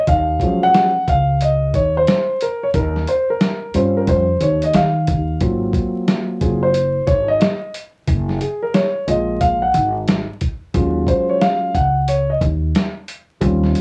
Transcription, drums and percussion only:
0.07 kick, closed hi-hat
0.40 kick, closed hi-hat
0.74 snare, closed hi-hat
1.08 kick, closed hi-hat
1.41 closed hi-hat
1.74 kick, closed hi-hat
2.07 snare, closed hi-hat
2.41 closed hi-hat
2.74 kick, closed hi-hat
2.96 snare
3.07 closed hi-hat
3.41 snare, closed hi-hat
3.74 closed hi-hat
4.07 kick, closed hi-hat
4.41 closed hi-hat
4.62 closed hi-hat
4.74 snare, closed hi-hat
5.07 kick, closed hi-hat
5.41 kick, closed hi-hat
5.73 kick, closed hi-hat
6.08 snare, closed hi-hat
6.41 kick, closed hi-hat
6.74 closed hi-hat
7.07 kick, closed hi-hat
7.41 snare, closed hi-hat
7.74 closed hi-hat
8.08 kick, closed hi-hat
8.29 snare
8.41 closed hi-hat
8.74 snare, closed hi-hat
9.08 closed hi-hat
9.41 kick, closed hi-hat
9.74 closed hi-hat
10.08 snare, closed hi-hat
10.41 kick, closed hi-hat
10.74 kick, closed hi-hat
11.07 kick, closed hi-hat
11.41 snare, closed hi-hat
11.75 kick, closed hi-hat
12.08 closed hi-hat
12.41 kick, closed hi-hat
12.75 snare, closed hi-hat
13.08 closed hi-hat
13.41 kick, closed hi-hat
13.64 snare
13.75 closed hi-hat

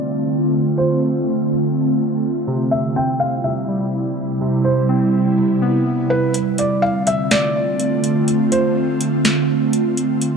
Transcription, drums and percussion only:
6.34 closed hi-hat
6.58 closed hi-hat
7.07 closed hi-hat
7.31 snare, closed hi-hat
7.79 closed hi-hat
8.04 closed hi-hat
8.28 closed hi-hat
8.52 closed hi-hat
9.01 closed hi-hat
9.25 snare, closed hi-hat
9.73 closed hi-hat
9.97 closed hi-hat
10.21 closed hi-hat

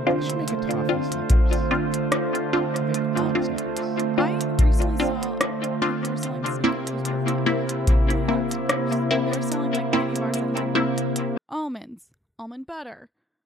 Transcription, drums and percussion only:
0.30 closed hi-hat
0.48 closed hi-hat
0.71 closed hi-hat
1.12 closed hi-hat
1.30 kick, closed hi-hat
1.53 closed hi-hat
1.94 closed hi-hat
2.12 cross-stick, closed hi-hat
2.35 closed hi-hat
2.76 closed hi-hat
2.94 closed hi-hat
3.17 closed hi-hat
3.58 closed hi-hat
3.77 closed hi-hat
4.00 closed hi-hat
4.41 closed hi-hat
4.59 kick, closed hi-hat
4.82 closed hi-hat
5.23 closed hi-hat
5.41 cross-stick, closed hi-hat
5.64 closed hi-hat
6.05 closed hi-hat
6.23 closed hi-hat
6.46 closed hi-hat
6.87 closed hi-hat
7.05 closed hi-hat
7.28 closed hi-hat
7.69 closed hi-hat
7.87 kick, closed hi-hat
8.10 closed hi-hat
8.51 closed hi-hat
8.69 cross-stick, closed hi-hat
8.92 closed hi-hat
9.33 closed hi-hat
9.52 closed hi-hat
9.75 closed hi-hat
10.16 closed hi-hat
10.34 closed hi-hat
10.57 closed hi-hat
10.98 closed hi-hat
11.16 closed hi-hat

